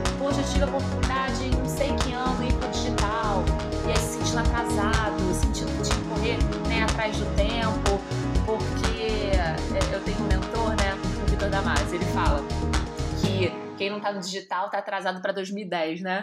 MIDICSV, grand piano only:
0, 0, Header, 1, 2, 480
1, 0, Start_track
1, 0, Tempo, 487805
1, 1502, Time_signature, 4, 2, 24, 8
1, 14029, End_track
2, 0, Start_track
2, 0, Title_t, "Grand piano"
2, 0, Program_c, 0, 0
2, 0, Note_on_c, 0, 54, 96
2, 0, Note_on_c, 0, 61, 81
2, 0, Note_on_c, 0, 66, 83
2, 0, Note_on_c, 0, 71, 83
2, 0, Note_on_c, 0, 73, 102
2, 271, Note_off_c, 0, 54, 0
2, 271, Note_off_c, 0, 66, 0
2, 272, Note_off_c, 0, 61, 0
2, 272, Note_off_c, 0, 71, 0
2, 272, Note_off_c, 0, 73, 0
2, 300, Note_on_c, 0, 54, 92
2, 300, Note_on_c, 0, 61, 81
2, 300, Note_on_c, 0, 66, 83
2, 300, Note_on_c, 0, 71, 83
2, 300, Note_on_c, 0, 76, 103
2, 632, Note_off_c, 0, 54, 0
2, 632, Note_off_c, 0, 61, 0
2, 632, Note_off_c, 0, 66, 0
2, 632, Note_off_c, 0, 71, 0
2, 632, Note_off_c, 0, 76, 0
2, 661, Note_on_c, 0, 54, 86
2, 661, Note_on_c, 0, 61, 82
2, 661, Note_on_c, 0, 66, 80
2, 661, Note_on_c, 0, 71, 79
2, 661, Note_on_c, 0, 75, 96
2, 1112, Note_off_c, 0, 54, 0
2, 1112, Note_off_c, 0, 61, 0
2, 1112, Note_off_c, 0, 66, 0
2, 1112, Note_off_c, 0, 71, 0
2, 1112, Note_off_c, 0, 75, 0
2, 1140, Note_on_c, 0, 54, 78
2, 1140, Note_on_c, 0, 61, 69
2, 1140, Note_on_c, 0, 66, 71
2, 1140, Note_on_c, 0, 71, 69
2, 1141, Note_on_c, 0, 73, 82
2, 1323, Note_off_c, 0, 54, 0
2, 1323, Note_off_c, 0, 61, 0
2, 1323, Note_off_c, 0, 66, 0
2, 1323, Note_off_c, 0, 71, 0
2, 1323, Note_off_c, 0, 73, 0
2, 1500, Note_on_c, 0, 63, 81
2, 1500, Note_on_c, 0, 68, 80
2, 1500, Note_on_c, 0, 70, 82
2, 1501, Note_on_c, 0, 51, 90
2, 1501, Note_on_c, 0, 75, 99
2, 1832, Note_off_c, 0, 51, 0
2, 1832, Note_off_c, 0, 63, 0
2, 1832, Note_off_c, 0, 68, 0
2, 1832, Note_off_c, 0, 70, 0
2, 1832, Note_off_c, 0, 75, 0
2, 1861, Note_on_c, 0, 51, 90
2, 1861, Note_on_c, 0, 75, 102
2, 1862, Note_on_c, 0, 63, 84
2, 1862, Note_on_c, 0, 68, 85
2, 1862, Note_on_c, 0, 70, 85
2, 2192, Note_off_c, 0, 75, 0
2, 2193, Note_off_c, 0, 51, 0
2, 2193, Note_off_c, 0, 63, 0
2, 2193, Note_off_c, 0, 68, 0
2, 2193, Note_off_c, 0, 70, 0
2, 2221, Note_on_c, 0, 51, 92
2, 2221, Note_on_c, 0, 63, 81
2, 2221, Note_on_c, 0, 68, 81
2, 2221, Note_on_c, 0, 70, 85
2, 2221, Note_on_c, 0, 80, 96
2, 2552, Note_off_c, 0, 63, 0
2, 2552, Note_off_c, 0, 68, 0
2, 2552, Note_off_c, 0, 80, 0
2, 2553, Note_off_c, 0, 51, 0
2, 2553, Note_off_c, 0, 70, 0
2, 2583, Note_on_c, 0, 51, 89
2, 2583, Note_on_c, 0, 63, 80
2, 2583, Note_on_c, 0, 68, 77
2, 2583, Note_on_c, 0, 70, 83
2, 2583, Note_on_c, 0, 78, 91
2, 3033, Note_off_c, 0, 51, 0
2, 3033, Note_off_c, 0, 63, 0
2, 3033, Note_off_c, 0, 68, 0
2, 3033, Note_off_c, 0, 70, 0
2, 3033, Note_off_c, 0, 78, 0
2, 3062, Note_on_c, 0, 51, 75
2, 3062, Note_on_c, 0, 70, 70
2, 3063, Note_on_c, 0, 63, 67
2, 3063, Note_on_c, 0, 68, 71
2, 3063, Note_on_c, 0, 75, 81
2, 3244, Note_off_c, 0, 51, 0
2, 3244, Note_off_c, 0, 63, 0
2, 3244, Note_off_c, 0, 68, 0
2, 3244, Note_off_c, 0, 70, 0
2, 3244, Note_off_c, 0, 75, 0
2, 3421, Note_on_c, 0, 68, 77
2, 3421, Note_on_c, 0, 70, 81
2, 3422, Note_on_c, 0, 51, 88
2, 3422, Note_on_c, 0, 63, 82
2, 3422, Note_on_c, 0, 75, 93
2, 3753, Note_off_c, 0, 51, 0
2, 3753, Note_off_c, 0, 63, 0
2, 3753, Note_off_c, 0, 68, 0
2, 3753, Note_off_c, 0, 70, 0
2, 3753, Note_off_c, 0, 75, 0
2, 3782, Note_on_c, 0, 51, 93
2, 3782, Note_on_c, 0, 63, 84
2, 3782, Note_on_c, 0, 68, 83
2, 3782, Note_on_c, 0, 70, 85
2, 3782, Note_on_c, 0, 75, 104
2, 4113, Note_off_c, 0, 51, 0
2, 4113, Note_off_c, 0, 63, 0
2, 4113, Note_off_c, 0, 68, 0
2, 4113, Note_off_c, 0, 70, 0
2, 4113, Note_off_c, 0, 75, 0
2, 4141, Note_on_c, 0, 80, 96
2, 4142, Note_on_c, 0, 51, 92
2, 4142, Note_on_c, 0, 63, 83
2, 4142, Note_on_c, 0, 68, 82
2, 4142, Note_on_c, 0, 70, 78
2, 4473, Note_off_c, 0, 51, 0
2, 4473, Note_off_c, 0, 63, 0
2, 4473, Note_off_c, 0, 68, 0
2, 4473, Note_off_c, 0, 70, 0
2, 4473, Note_off_c, 0, 80, 0
2, 4501, Note_on_c, 0, 51, 82
2, 4501, Note_on_c, 0, 78, 97
2, 4502, Note_on_c, 0, 63, 79
2, 4502, Note_on_c, 0, 68, 79
2, 4502, Note_on_c, 0, 70, 77
2, 4953, Note_off_c, 0, 51, 0
2, 4953, Note_off_c, 0, 63, 0
2, 4953, Note_off_c, 0, 68, 0
2, 4953, Note_off_c, 0, 70, 0
2, 4953, Note_off_c, 0, 78, 0
2, 4981, Note_on_c, 0, 70, 75
2, 4982, Note_on_c, 0, 63, 74
2, 4982, Note_on_c, 0, 68, 76
2, 4982, Note_on_c, 0, 80, 91
2, 4983, Note_on_c, 0, 51, 83
2, 5313, Note_off_c, 0, 51, 0
2, 5313, Note_off_c, 0, 63, 0
2, 5313, Note_off_c, 0, 68, 0
2, 5313, Note_off_c, 0, 70, 0
2, 5313, Note_off_c, 0, 80, 0
2, 14029, End_track
0, 0, End_of_file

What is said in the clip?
Poxa, eu tive a oportunidade em não sei que ano ir para o digital, e aí se sentindo atrasado, sentindo que tinha que correr né, atrás do tempo porque é, eu tenho um mentor, né, o Vitor Damasio, ele fala que quem não está no digital está atrasado para 2010, né?